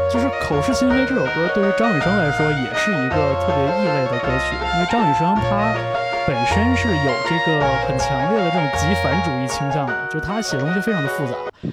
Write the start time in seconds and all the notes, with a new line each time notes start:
Already playing: F2 F4 A#4 C#5 F5
0.14 F4 A#4 C#5 F5
0.33 D#5
0.51 F2 F4 A#4 C#5 F5
0.70 D#2 A#4 C#5 F5
0.89 D#2 D#4 A#4 D#5 F#5
1.10 C5
1.25 D#4 A#4 D#5 F#5
1.45 A#4 C#5 D#5 F#5
1.62 D#4 A#4 D#5 F#5
1.83 A#4 D#5 F#5
2.00 A#1 D#4 A#4 D#5 F5 F#5
2.22 F5
2.38 D#4 A#4 D#5 F#5
2.57 F#5
2.74 D#4 A#4 D#5 F#5
2.93 A#4 D#5 F#5
3.10 F2 F4 A4 C5 F5
3.31 C#5
3.48 F4 A4 C5 F5
3.67 A4 C5 F5
3.85 F4 A4 C5 F5
4.06 C#5
4.13 D#5
4.20 C2 F4 A4 C#5
4.24 C5 F5
4.29 D#5
4.52 F5
4.59 F4 A4 C5 F5
4.80 A4 C5 F5
4.90 A#5
4.97 F4 A4 C5 F5 A5
5.35 A#1 F4 A#4 C#5 F5
5.59 D#5
5.74 F4 A#4 C#5 F5
5.94 A#4 C#5 F5
6.12 F4 A#4 C#5 F5
6.33 G#5
6.50 F2 F4 A#4 C#5 F5 A#5
6.72 A#5
6.87 F4 A#4 C#5 F5
7.07 A#4 C#5 F5 C6
7.24 F4 A#4 C#5 F5 A#5
7.60 A#1 A#4 C#5 F5 G#5
7.82 C5
7.98 A#4 C#5 F5 G#5
8.19 C#5 F5 G#5
8.35 A#4 C#5 F5 G#5
8.54 A#4 C#5 F5 G#5
8.73 F2 A#4 C#5 F5 G#5
9.10 A#4 C#5 F5 G#5
9.49 A#4 C#5 F5 G#5
9.70 C#5 F5 G#5
9.87 F#4 A#4 D#5 F#5
10.28 F#4 A#4 D#5 F#5
10.47 A#4 C#5 D#5 F#5
10.65 F#4 A#4 D#5
10.69 D#5 F#5
10.88 D#5
11.05 F#4 G#4 B4 C#5 D#5
11.26 B4
11.45 F#4 G#4 D#5